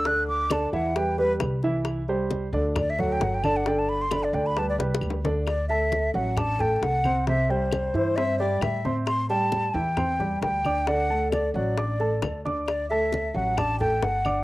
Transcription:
Already playing: D2
0.05 D3 D4 D5 F#6, high bongo, high conga
0.28 D6, high conga
0.50 D3 D4 D5 A5, high bongo, high conga, claves
0.73 E2 E3 E4 E5 F#5, high bongo, high conga
0.96 G3 G4 B4 G5, high bongo, high conga
1.18 G3 G4 B4, high bongo, high conga
1.40 C2, high bongo, low bongo, high conga, claves
1.63 E3 E4 E5, high bongo, high conga
1.85 high bongo, high conga, claves
2.08 G3 G4 C5, high conga
2.31 high bongo, high conga
2.53 D2 D3 D4 D5, high conga
2.76 D5, high bongo, high conga, low conga, claves
2.90 E5
2.99 F#3 F#4 A4 F#5, high conga, low conga
3.12 G5
3.20 G1 F#5, high bongo, low bongo, high conga
3.34 G5
3.44 D3 D4 D5 A5, high conga, claves
3.56 F#5
3.66 D3 D4 D5 G5, high bongo, high conga
3.79 A5
3.89 B5, high conga
4.02 C6
4.11 D3 D4 D5 B5, high bongo, high conga, claves
4.24 D5
4.33 D2 D3 D4 D5 G5, high bongo, high conga
4.46 B5
4.57 G3 G4 B4 A5, high bongo, high conga
4.70 D5
4.78 C2 G3 G4 B4, high bongo
4.95 high bongo
5.01 D2, high conga, claves
5.10 low bongo
5.25 D3 D4 D5, low bongo, high conga
5.47 D5, high bongo, high conga, claves
5.69 A3 A4 E5 A5, high bongo, high conga
5.92 high bongo, high conga
6.14 A1 F#3 F#4 F#5, high conga
6.37 D4 D5 A5 D6, high bongo, high conga, low conga, claves
6.59 A3 A4 G5 A5, high bongo, high conga, low conga
6.76 G5
6.81 C2 F#5, high bongo, low bongo, high conga
7.04 C4 C5 C6, high bongo, high conga, claves
7.27 C3 C4 C5 E5, high bongo
7.49 G3 G4 C5 G5, high conga
7.71 high bongo, high conga, claves
7.94 G2 E3 E4 C5 E5, high bongo
8.16 C4 C5 E5 C6, high bongo, high conga
8.39 G3 G4 D5 G5, high bongo, high conga
8.61 A2 E5, high bongo, low bongo, high conga, claves
8.85 C4 C5 C6, high bongo, high conga
9.07 C6, high bongo, high conga, claves
9.30 G3 G4 G5 A5, high bongo, high conga
9.52 high bongo, high conga
9.74 E2 E3 E4 E5 G5, high conga
9.97 C4 C5 C6, high bongo, high conga, low conga, claves
10.20 G3 G4 G5, high bongo, high conga, low conga
10.42 D2 G5, high bongo, low bongo, high conga
10.65 D4 D5 D6, high bongo, high conga, claves
10.87 D3 D4 D5 F#5, high bongo, high conga
11.10 A3 A4 A5, high conga
11.32 D5, high bongo, high conga, claves
11.54 A1 F#3 F#4 D5 F#5, high bongo
11.78 D4 D5 D6, high bongo, high conga
12.00 A3 A4 A5, high bongo, high conga
12.22 D2, high bongo, low bongo, high conga, claves
12.45 D4 D5 D6, high bongo, high conga
12.67 D5, high bongo, high conga, claves
12.90 A3 A4 E5 A5, high bongo, high conga
13.12 high bongo, high conga
13.34 A1 F#3 F#4 F#5, high conga
13.57 D4 D5 A5 D6, high bongo, high conga, low conga, claves
13.80 A3 A4 G5 A5, high bongo, high conga, low conga
14.02 G1 F#5, high bongo, low bongo, high conga
14.25 D4 D5 D6, high bongo, high conga, claves

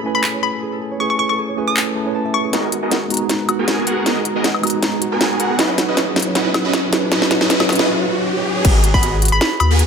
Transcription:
Already playing: A3 C#4 E4 F#4 A4 B4 C#5 G#5
0.03 A3 C#4 E4 G#4 B4 G#5
0.15 A4 B5
0.24 G#4 B5, clap
0.34 C#5
0.43 G#4 B5
0.53 A4
0.62 G#4
0.72 A4
0.81 G#4
0.91 C#5
0.98 A3 C#4 E4 G#4 G#5 C#6
1.02 B4
1.10 A4 C#6
1.19 G#4 C#6
1.29 A4 C#6
1.38 G#4
1.49 C#5
1.56 A3 C#4 E4 G#4 B4 G#5
1.68 A4 D#6
1.77 G#4, clap
1.87 A4
1.95 A3 C#4 E4 G#4 B4 A5
2.04 A3 C#4 E4 C#5
2.08 B4
2.15 A5
2.25 E5
2.34 G#4 C#6
2.44 G#4
2.51 G#1 G#3 B3 D#4 F#4 G#4 A#4 D#5, snare, closed hi-hat, riser
2.63 G#4
2.72 F#4, closed hi-hat
2.82 B3 F#4 G#4 A#4 B4 D#5
2.91 F#4, snare, closed hi-hat
3.02 G#4
3.08 G#3 B3 D#4 F#4 A#5, closed hi-hat
3.14 closed hi-hat
3.17 G#4, closed hi-hat
3.29 F#4, snare, closed hi-hat
3.40 B4
3.49 D#2 F#4, closed hi-hat, high woodblock
3.59 B3 F#4 G#4 A#4 G#5
3.68 F#4, snare, closed hi-hat
3.78 G#4
3.87 B3 F#4 G#4 A#4 F#5, closed hi-hat
3.97 B4
4.04 G#1 G#3 B3 D#4 F#4 G#4 A#4 D#5 A#5, snare, closed hi-hat
4.16 G#4
4.25 F#4, closed hi-hat
4.35 B3 F#4 G#4 A#4 D#5
4.44 F#4, snare, closed hi-hat
4.54 B4, high woodblock
4.61 G#3 B3 D#4 F#4 A#5, closed hi-hat, high woodblock
4.67 closed hi-hat
4.70 G#4, closed hi-hat
4.82 F#4, snare, closed hi-hat
4.93 G#4
5.01 D#2 F#4, closed hi-hat
5.12 B3 F#4 G#4 A#4 B4 G#5
5.21 F#4, snare, closed hi-hat
5.31 G#4
5.40 A#1 B3 F#4 G#4 A#4 F#5, closed hi-hat
5.50 G#4
5.57 G#1 F#3 C#4 D#4 E4 F#4 B4 D#5, snare, closed hi-hat
5.69 C#5
5.78 F#4, snare, closed hi-hat
5.88 C#4 E4 F#4 G#4 B4 D#5
5.97 F#4, snare, closed hi-hat
6.07 G#4
6.14 F#3 C#4 D#4 E4 F#4, snare, closed hi-hat
6.18 B4, closed hi-hat
6.22 C#5, closed hi-hat
6.33 F#3 C#4 D#4 E4 F#4 B4 D#5, snare, closed hi-hat
6.37 B4
6.45 C#5
6.54 D#2 F#4, snare, closed hi-hat, high woodblock
6.65 C#4 E4 F#4 G#4 B4 D#5
6.73 F#4, snare, closed hi-hat
6.84 G#4
6.90 F#3 C#4 D#4 E4 F#4, snare, closed hi-hat
6.95 B4
7.03 C#5
7.10 F#3 C#4 D#4 E4 F#4 B4 D#5, snare, closed hi-hat
7.22 C#5, snare
7.31 F#4, snare, closed hi-hat
7.41 C#4 E4 F#4 G#4 B4 D#5, snare
7.48 F#3 C#4 D#4 E4 F#4 B4 D#5, snare, closed hi-hat
7.60 C#5, snare, high woodblock
7.69 F#4, snare, closed hi-hat, high woodblock
7.73 closed hi-hat
7.75 C#4 E4 F#4 G#4 B4 D#5, snare, closed hi-hat
7.88 F#4
7.98 C#5
8.07 F#4
8.18 C#5
8.26 F#4
8.37 C#5
8.46 F#4
8.56 C#5
8.65 G#1 B3 F#4 G#4 A#4 D#5, kick, closed hi-hat, crash
8.75 G#4
8.84 F#4, closed hi-hat
8.94 B3 F#4 G#4 A#4 B4 D#5 B5, kick
9.03 F#4, closed hi-hat
9.13 G#4
9.22 F#4, closed hi-hat
9.25 closed hi-hat
9.28 G#4 B5, closed hi-hat
9.41 F#4 B5, snare, closed hi-hat
9.51 B4
9.60 D#2 F#4 B5, closed hi-hat, high woodblock
9.71 B3 F#4 G#4 A#4 G#5
9.79 F#4, closed hi-hat

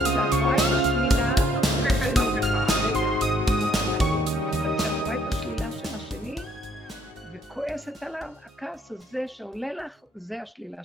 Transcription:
Already playing: C#2 C#3 C#4 F4 G#4 C5 F5
0.05 D#6, closed hi-hat
0.32 C#2 C#6, closed hi-hat
0.44 C#4 F4 G#4 C5 F5
0.58 C#2 F6, snare, closed hi-hat, tambourine
0.71 C#4 F4 G#4 C5 E5
0.78 F5
0.84 C#2, closed hi-hat
1.11 C#2, kick, closed hi-hat
1.37 C#3, kick, closed hi-hat
1.63 C#2, snare, closed hi-hat, tambourine
1.90 F#1, kick, open hi-hat
2.03 closed hi-hat
2.15 G#1 G#2 C3 G#3 D#4 F#4 G#4 C5 F#5 D#6, kick, closed hi-hat
2.42 G#1 F6, closed hi-hat
2.68 G#1 D#6, snare, closed hi-hat, tambourine
2.94 G#1 D#4 F#4 G#4 C5 F#5 C6, closed hi-hat
3.21 G#1 D#6, closed hi-hat
3.47 G#2 D#6, kick, closed hi-hat
3.61 closed hi-hat
3.74 G#1, snare, closed hi-hat, tambourine
3.86 D#4 F#4 G#4 C5 F#5
3.99 D#2 C#3 D#3 G3 D#4 G4 A#4 C#5 G5 C#6, kick, closed hi-hat
4.26 D#6, closed hi-hat
4.53 D#2, closed hi-hat
4.65 D#4 G4 A#4 C#5 D#5
4.79 D#2, snare, closed hi-hat, tambourine
4.91 D#4 G4 A#4 C#5 G5
5.05 D#2, closed hi-hat
5.32 D#2, kick, closed hi-hat
5.58 D#3, kick, closed hi-hat
5.71 closed hi-hat
5.84 D#2, snare, closed hi-hat, tambourine
6.11 G1, kick, closed hi-hat
6.24 closed hi-hat
6.36 G#1 G#2 C3 G#3 D#4 F#4 G#4 C5 F5 G#6, kick, closed hi-hat
6.44 F#5
6.63 G#1, closed hi-hat
6.89 G#1 F#6, snare, closed hi-hat, tambourine
7.15 G#1 D#4 F#4 G#4 C5 F5 F#6, closed hi-hat
7.42 G#1 F#6, closed hi-hat
7.69 G#2 F6, kick, closed hi-hat
7.82 closed hi-hat
7.95 G#1, snare, closed hi-hat, tambourine
8.07 D#4 F#4 G#4 C5 F#5
8.20 C#2 C#3 G#3 C#4 F4 G#4 C5 F5, kick, crash
8.35 closed hi-hat
8.48 D#6, closed hi-hat
8.74 C#2 C#6, closed hi-hat
8.86 C#4 F4 G#4 C5 F5
9.00 C#2 C#6, snare, closed hi-hat, tambourine
9.13 C4 C#4 F4 G#4 F5
9.26 C#2, closed hi-hat
9.53 C#2, kick, closed hi-hat
9.66 C#4 F4 G#4
9.79 C#3, kick, closed hi-hat
9.92 C#4 F4 G#4, closed hi-hat
10.05 C#2, high tom
10.32 C2 C#4 F4 G#4, mid tom
10.45 floor tom

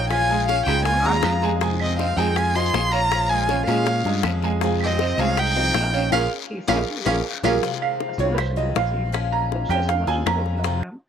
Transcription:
Already playing: A#1 F4 C#5 F5
0.10 F3 G#3 C#4 F4 G#5, high bongo, long guiro, claves
0.30 G#3 G#4 G#5
0.47 C#4 C#5 F5, high bongo, short guiro
0.66 C#2 G#3 C#4 D#4 F4 G#4 G5 G#5, high bongo, short guiro, claves
0.85 F4 G#5, muted steel-string acoustic guitar stroke, high bongo, long guiro
1.04 D#2 G#3 C#4 F4 G#4 G#5 A#5, high bongo
1.23 F2 F3 G#3 C#4 F4, high bongo, low bongo, short guiro, claves
1.42 G#3 G#4 G#5, high bongo, short guiro
1.61 C3 D#3 G#3 C4 F4 G#4 G#5, high bongo, long guiro
1.80 C4 D#5, claves
1.99 C4 C5 D#5 F5, high bongo, short guiro
2.17 F2 D#3 G#3 C4 D#4 F4 G#4 G5 G#5, short guiro
2.36 F4 G#5, muted steel-string acoustic guitar stroke, high bongo, long guiro, claves
2.55 D#3 G#3 C4 F4 G#4 C5 D#5 C6
2.74 A#1 D#3 G#3 C4 F4, high bongo, low bongo, short guiro
2.91 F4 C#5 F5 A#5, short guiro
3.12 F3 G#3 C#4 F4, high bongo, long guiro, claves
3.29 G#3 F4 G#4 G#5
3.49 C#4 C#5 F5, high bongo, short guiro
3.66 A#2 G#3 C#4 F4 G#4 F5 G#5, high bongo, short guiro, claves
3.86 muted steel-string acoustic guitar stroke, high bongo, long guiro
4.05 G2 G#3 C#4 F4 G#4 G#5, high bongo
4.23 F2 F3 G#3 C#4 F4, high bongo, low bongo, short guiro, claves
4.42 G#3 G#4 G#5, high bongo, short guiro
4.61 C3 D#3 G#3 C4 F4 G#4 G#5, high bongo, long guiro
4.81 C4 D#5, claves
4.99 C4 C5 D#5, high bongo, short guiro
5.18 C2 D#3 G#3 C4 C#4 F4 G#4 F5 G#5, short guiro
5.37 D#4 G5, muted steel-string acoustic guitar stroke, high bongo, long guiro, claves
5.56 D#3 G#3 C4 F4 C5 D#5
5.74 A#1 D#3 G#3 C4 F4, high bongo, low bongo, short guiro
5.93 C#4 C#5 F5, short guiro
6.12 A#1 G#3 A#3 C#4 F4 G#4 A#4 F5, low bongo, long guiro, claves
6.68 A#1 G#3 A#3 C#4 F4 G#4 A#4 F5, low bongo, long guiro, claves
7.05 A#1 G#3 A#3 C#4 F4 G#4 A#4 F5, low bongo, claves
7.43 A#1 G#3 A#3 C#4 F4 G#4 A#4 F5, low bongo, long guiro, claves
7.63 C3 D#3 G#3 C4 F4, high bongo
7.82 F5, claves
8.00 high bongo
8.18 C2 D#3 G#3 C4 F4 C#5
8.34 B4, muted steel-string acoustic guitar stroke, high bongo
8.39 C5, claves
8.56 D#3 G#3 C4 F4 D#5
8.75 A#1 D#3 G#3 C4 F4 F5, high bongo, low bongo
9.12 F3 G#3 C#4 F4, high bongo, claves
9.32 A#5
9.52 high bongo
9.69 F2 G#3 C#4 F4 G5, high bongo, claves
9.89 F5, muted steel-string acoustic guitar stroke, high bongo
10.07 D#2 G#3 C#4 F4 G#5, high bongo
10.26 F2 F3 G#3 C#4 F4 A#5, high bongo, low bongo, claves
10.46 high bongo
10.64 C3 D#3 G#3 C4 F4, high bongo

